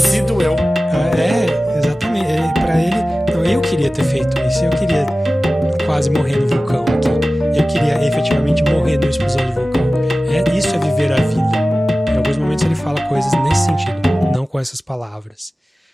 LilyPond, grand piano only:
\new Staff \with { instrumentName = "Grand piano" } { \time 4/4 \key c \minor \tempo 4 = 167 <g g'>4 <bes bes'>8 <f f'>4 <c' c''>8 <a a'>8 <bes bes'>8~ | <bes bes'>8 <a a'>4 <f f'>4 <bes bes'>8 <f' f''>4 | <f f'>4 <aes aes'>8 <f f'>4 <dis' dis''>8 <b b'>8 <c' c''>8~ | <c' c''>8 <bes bes'>4 <g g'>4 <c' c''>8 <g' g''>4 |
<aes aes'>4 <c' c''>8 <aes aes'>4 <f' f''>8 <d' d''>8 <d' d''>8 | \key ees \major r8 <d' d''>8 <g' g''>8 <bes bes'>4 <g' g''>8 <d' d''>4 | <f f'>8 <c' c''>4 <f' f''>4 <b b'>4 <ees' ees''>8~ | <ees' ees''>8 <bes bes'>8 <ees' ees''>8 <g g'>4 <ees' ees''>8 <c' bes'>4 |
<ees ees'>8 <a a'>4 <d' d''>4 <fis fis'>4 <d' d''>8~ | <d' d''>8 <g g'>8 <d' d''>8 <f f'>4 <d' d''>8 <f g'>4 | }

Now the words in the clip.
Se doeu. Ah, é, exatamente. Para ele, não, eu queria ter feito isso. Eu queria quase morrer no vulcão aqui. Eu queria efetivamente morrer numa explosão de vulcão. É, isso é viver a vida. Em alguns momentos ele fala coisas nesse sentido, não com essas palavras.